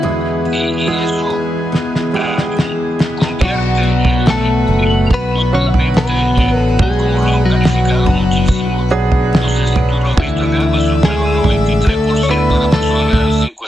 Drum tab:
CC |----------------|x---------------|----------------|----------------|
SD |--------oo-oo-oo|----o-------o---|----o-------o---|----o-------o---|
FT |----------------|o--o----o--o--o-|o-----o-o--o--o-|o-----o-o--o--o-|
BD |----------------|o-------o-------|o-------o-------|o-------o-------|